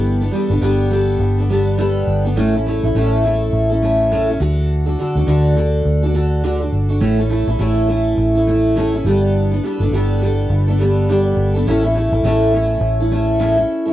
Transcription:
X:1
M:4/4
L:1/16
Q:"Swing 16ths" 1/4=103
K:Amix
V:1 name="Steel-string acoustic guitar"
[G,B,DA] [B,DA] [G,B,DA] [B,DA] [G,B,DA]2 [G,B,DA]3 [B,DA] [G,B,DA]2 [G,B,DA]3 [B,DA] | [A,,A,CEA] [CEA] [A,CEA] [CEA] [A,,A,CEA]2 [A,CEA]3 [CEA] [A,CEA]2 [A,,A,CEA] [CEA] [D,DFA]2- | [D,DFA] [DFA] [D,DFA] [DFA] [D,DFA]2 [D,DFA]3 [DFA] [D,DFA]2 [D,DFA] [DFA]2 [DFA] | [A,,A,CEA] [CEA] [A,CEA] [CEA] [A,,A,CEA]2 [A,CEA]3 [CEA] [A,CEA]2 [A,,A,CEA] [CEA] [G,B,DA]2- |
[G,B,DA] [B,DA] [G,B,DA] [B,DA] [G,B,DA]2 [G,B,DA]3 [B,DA] [G,B,DA]2 [G,B,DA]3 [B,DA] | [A,,A,CEA] [CEA] [A,CEA] [CEA] [A,,A,CEA]2 [A,CEA]3 [CEA] [A,CEA]2 [A,,A,CEA] [CEA]2 [CEA] |]
V:2 name="Fingered electric bass" clef=bass
G,,,2 z G,,, G,,,4 G,,,6 G,,,2 | A,,,3 A,,, A,,,4 A,,,6 D,,2- | D,,2 z D,, D,,4 D,,6 G,,,2 | A,,,3 A,,, A,,,4 A,,,6 G,,,2- |
G,,,2 z G,,, G,,,4 G,,,6 G,,,2 | A,,,3 A,,, A,,,4 A,,,6 z2 |]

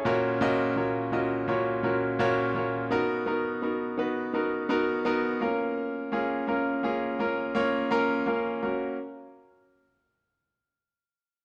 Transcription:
X:1
M:4/4
L:1/8
Q:1/4=84
K:Blyd
V:1 name="Grand piano"
[A,,CEFAc] [A,,CEFAd] [A,,CEFAc] [A,,CEFAd] [A,,CEFAc] [A,,CEFAc] [A,,CEFAc] [A,,CEFAc] | [B,DFA] [B,DFA] [B,DFA] [B,DFB] [B,DFA] [B,DFA] [B,DFA] [A,CEA]- | [A,CEA] [A,CEG] [A,CEA] [A,CEG] [A,CEA] [A,CEc] [A,CEAa] [A,CEAe] | [A,CFA] z6 z |]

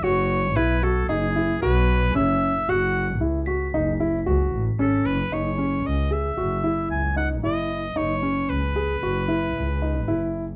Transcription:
X:1
M:5/4
L:1/8
Q:1/4=114
K:F#dor
V:1 name="Glockenspiel"
z2 g'4 z4 | z3 b'4 z3 | z8 z2 | z8 z2 |]
V:2 name="Oboe"
c2 B A G2 B2 e2 | f2 z6 A B | c2 d e3 g f d2 | c2 B6- B z |]
V:3 name="Grand piano"
F2 E F D E F2 C2 | F2 E F D E F2 C2 | D C2 G F E2 D E2 | D C2 G F E2 D E2 |]
V:4 name="Double bass" clef=bass
F,,,2 B,,,2 F,,,2 B,,,2 F,,,2 | F,,,2 C,,2 F,,,2 C,, A,,, G,,, F,,, | F,,,2 C,,2 F,,,2 C,,2 F,,,2 | F,,,2 C,,2 F,,,2 C,,2 F,,,2 |]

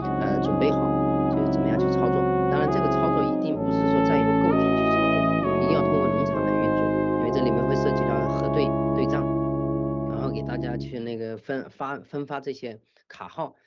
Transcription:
X:1
M:4/4
L:1/8
Q:1/4=65
K:C#m
V:1 name="Cornet"
F G2 E F2 G z | A2 d2 c2 ^B2 | ^B2 c4 z2 |]
V:2 name="Euphonium"
D4 F2 E D | C2 F E F z D2 | E6- E z |]
V:3 name="French horn section"
^B,8 | C4 D2 F2- | F2 E4- E z |]
V:4 name="Trombone" clef=bass
F,8- | F, z E,2 A,2 G,2- | G,6- G, z |]
V:5 name="Tuba" clef=bass
C,,6- C,, z | A,,,4 F,,,2 G,,,2 | C,,6- C,, z |]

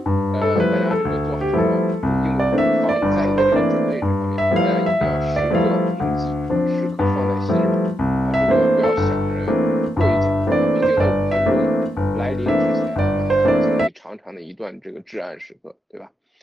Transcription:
X:1
M:4/4
L:1/8
Q:"Swing" 1/4=121
K:C
V:1 name="Grand piano"
z A B A2 G A2 | z d e d2 c d2 | z e f e2 d f2 | z8 |
z e c A3 z2 | e2 d c d e z2 | z2 e2 d c d e |]
V:2 name="Grand piano"
G,,2 [F,G,A,B,E] z D,,2 [F,G,A,B,E] z | C,,2 [E,A,_B,CD] z [G,,,G,,]2 [E,A,B,CD] z | G,,2 [F,G,A,B,E] z D,,2 [F,G,A,B,E] z | [D,,D,]2 [F,CD] z [G,,B,]2 [F,G,A,B,E] z |
C,,2 [E,A,_B,CD] z G,,,2 [E,A,B,CD] z | [G,,,G,,]2 [E,A,_B,CD] z G,,,2 [E,A,B,CD] z | G,,,2 [E,A,_B,CD] z G,,,2 [E,A,B,CD] z |]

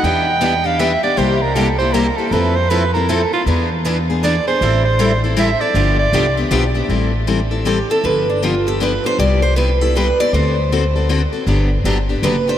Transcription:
X:1
M:3/4
L:1/16
Q:"Swing" 1/4=157
K:Ephr
V:1 name="Soprano saxophone"
g6 f2 e2 d2 | c2 _B2 A2 c2 B2 A2 | B2 c2 B2 _B2 A2 F2 | z8 d2 c2- |
c2 c4 z2 e2 d2- | d2 d4 z6 | [K:Am] z12 | z12 |
z12 | z12 | z12 |]
V:2 name="Steel-string acoustic guitar"
z12 | z12 | z12 | z12 |
z12 | z12 | [K:Am] z8 G2 A2 | B2 D2 F2 A2 B2 c2 |
d2 c2 B2 A2 B2 d2 | c8 z4 | z8 B2 c2 |]
V:3 name="Steel-string acoustic guitar"
[E,B,DG]2 z2 [E,B,DG] z [B,DG]2 [E,B,DG] z [B,DG]2 | [C,G,_B,EG]2 z2 [C,G,B,EG] z [B,EG]2 [C,G,B,EG] z [B,EG]2 | [F,CEA]2 z2 [F,CEA] z [CEA]2 [F,CEA] z [CEA]2 | [E,B,D^G]2 z2 [E,B,DG] z [B,DG]2 [E,B,DG] z [B,DG]2 |
[E,G,CEA]2 z2 [E,G,CEA] z [CEA]2 [E,G,CEA] z [CEA]2 | [D,F,B,DG]2 z2 [D,F,B,DG] z [B,DG]2 [D,F,B,DG] z [B,DG]2 | [K:Am] [E,G,CEA]2 z2 [E,G,CEA] z [CEA]2 [E,G,CEA] z [CEA]2 | [D,F,B,DG]2 z2 [D,F,B,DG] z [B,DG]2 [D,F,B,DG] z [B,DG]2 |
[C,G,B,EG]2 z2 [C,G,B,EG] z [B,EG]2 [C,G,B,EG] z [B,EG]2 | [D,A,C^FA]2 z2 [D,A,CFA] z [CFA]2 [D,A,CFA] z [CFA]2 | [D,^F,B,DG]2 z2 [D,F,B,DG] z [B,DG]2 [D,F,B,DG] z [B,DG]2 |]
V:4 name="Steel-string acoustic guitar"
[E,G,DEB]2 z2 [E,G,DEB] z3 [E,G,DEB] z3 | [C,G,_B,EG]2 z2 [C,G,B,EG] z3 [C,G,B,EG] z3 | [F,A,CEA]2 z2 [F,A,CEA] z3 [F,A,CEA] z3 | [E,B,D^GB]2 z2 [E,B,DGB] z3 [E,B,DGB] z3 |
[E,G,CEA]2 z2 [E,G,CEA] z3 [E,G,CEA] z3 | [D,F,B,DG]2 z2 [D,F,B,DG] z3 [D,F,B,DG] z3 | [K:Am] z12 | z12 |
z12 | z12 | [D,^F,B,DG]2 z2 [D,F,B,DG] z3 [D,F,B,DG] z3 |]
V:5 name="Upright bass" clef=bass
E,,12 | C,,12 | F,,12 | E,,12 |
A,,,12 | G,,,4 C,,4 B,,,4 | [K:Am] A,,,12 | G,,,12 |
C,,12 | D,,12 | G,,,4 G,,,4 ^F,,,4 |]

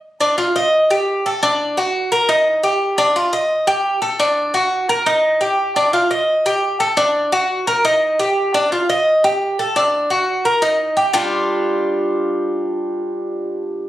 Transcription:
X:1
M:4/4
L:1/8
Q:1/4=173
K:Gm
V:1 name="Cuban tres"
z D F e2 G2 A | D2 ^F2 B E2 G- | G D F e2 G2 A | D2 ^F2 B E2 G- |
G D F e2 G2 A | D2 ^F2 B E2 G- | G D F e2 G2 A | D2 ^F2 B E2 G |
[G,DF]8- | [G,DF]8 |]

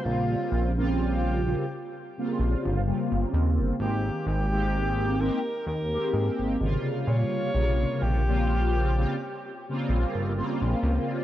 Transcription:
X:1
M:4/4
L:1/16
Q:"Swing 16ths" 1/4=64
K:Bbdor
V:1 name="Alto saxophone"
F2 z2 G4 z8 | G2 G4 B2 B4 z2 d2- | d2 G8 z6 |]
V:2 name="Analog polysynth"
[D,G,B,CF]3 [D,G,B,CF]3 [D,G,B,CF] z2 [D,G,B,CF]3 [D,G,B,CF]4 | [E,A,B,CG]3 [E,A,B,CG]3 [E,A,B,CG] z2 [E,A,B,CG]3 [C,D,G,B,F]4 | [C,D,G,B,F]3 [D,G,B,CF]3 [D,G,B,CF] z2 [D,G,B,CF]3 [D,G,B,CF]4 |]
V:3 name="Analog synth bass" clef=bass
B,,, z B,,,4 z4 B,,, G,,, z G,,, E,, G,,, | A,,, z A,,,4 z2 E,, z A,, A,,, A,,, z B,, z | B,,, z B,,,4 z4 B,,, G,,, z B,,, D,, z |]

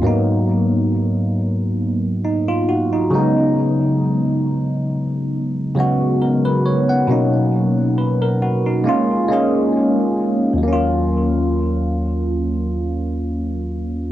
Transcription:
X:1
M:4/4
L:1/16
Q:"Swing 16ths" 1/4=68
K:Ebm
V:1 name="Tine electric piano"
z8 z2 E F G E2 z | z12 B c d g- | g z3 =B ^A ^F ^D2 z6 z | z16 |]
V:2 name="Tine electric piano"
[A,,G,B,CE]8 z6 [D,G,A,CE]2- | [D,G,A,CE]6 z4 [D,G,A,CG]6 | [=B,,^F,^A,D^D]8 [_A,_B,_D=F]2 [A,B,DA]6 | [E,,G,B,DF]16 |]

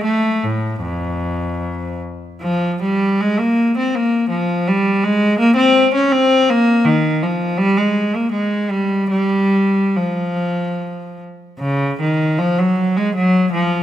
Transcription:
X:1
M:3/4
L:1/16
Q:1/4=78
K:Fphr
V:1 name="Cello" clef=bass
=A,2 =A,,2 F,,6 z2 | [K:Fm] F,2 G,2 A, B,2 C B,2 F,2 | G,2 A,2 B, C2 D C2 B,2 | E,2 F,2 G, A,2 B, A,2 G,2 |
G,4 F,6 z2 | [K:Gblyd] D,2 E,2 F, G,2 A, G,2 F,2 |]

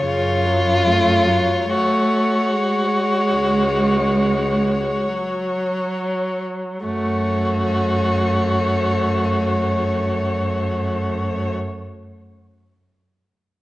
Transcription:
X:1
M:4/4
L:1/16
Q:1/4=35
K:F#m
V:1 name="Violin"
c16 | c16 |]
V:2 name="Violin"
^E4 F8- F2 z2 | F16 |]
V:3 name="Viola" clef=bass
C, F, A, F, A,2 G,6 F,4 | A,16 |]
V:4 name="Cello" clef=bass
F,,4 z4 C,,4 z4 | F,,16 |]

